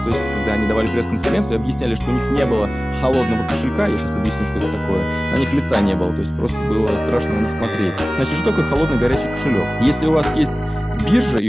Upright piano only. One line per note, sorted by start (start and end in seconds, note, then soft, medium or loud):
0.00 0.14 G#2 medium
0.00 0.14 C4 medium
0.00 0.14 D#4 medium
0.00 0.14 F#4 medium
0.00 0.14 G#4 medium
0.00 0.14 D#5 medium
0.11 1.21 C#3 medium
0.11 1.07 B3 medium
0.11 1.08 C#4 medium
0.11 0.19 E4 medium
0.11 1.09 G#4 medium
0.11 1.09 C#5 medium
0.19 1.11 F4 medium
1.24 2.20 B3 medium
1.24 2.20 C#4 medium
1.24 2.21 F4 medium
1.24 2.21 G#4 medium
1.24 2.21 C#5 medium
2.36 3.46 C#3 medium
2.36 3.32 B3 medium
2.36 3.33 C#4 medium
2.36 3.33 E4 medium
2.36 3.34 G#4 medium
2.36 3.34 C#5 medium
3.49 4.58 D#3 medium
3.49 4.45 A#3 medium
3.49 4.45 D#4 medium
3.49 4.46 E4 medium
3.49 4.46 G4 medium
3.49 4.46 C#5 medium
4.60 5.71 D#3 medium
4.60 5.57 D#4 medium
4.60 5.58 G#4 medium
4.60 5.59 B4 medium
5.73 6.83 D#3 medium
5.73 6.69 C#4 medium
5.73 6.70 D#4 medium
5.73 5.82 C#5 medium
5.73 6.70 G5 medium
5.73 6.71 A#5 medium
5.83 6.74 D#5 medium
6.85 7.82 C#4 medium
6.85 7.82 D#4 medium
6.85 7.82 G4 medium
6.85 7.83 A#4 medium
6.85 6.94 D5 medium
6.95 7.87 D#5 medium
7.98 9.08 D#3 medium
7.98 8.94 C#4 medium
7.98 8.94 D#4 medium
7.98 8.06 F#4 soft
7.98 8.95 A#4 medium
7.98 8.96 C#5 medium
8.06 8.98 G4 medium
9.12 10.21 G#2 medium
9.12 10.07 B3 medium
9.12 10.08 D#4 medium
9.12 10.08 F#4 medium
9.12 10.08 G#4 medium
9.12 10.09 D#5 medium
10.23 11.19 B3 medium
10.23 11.20 D#4 medium
10.23 11.20 F#4 medium
10.23 11.20 G#4 medium
10.23 11.21 F#5 medium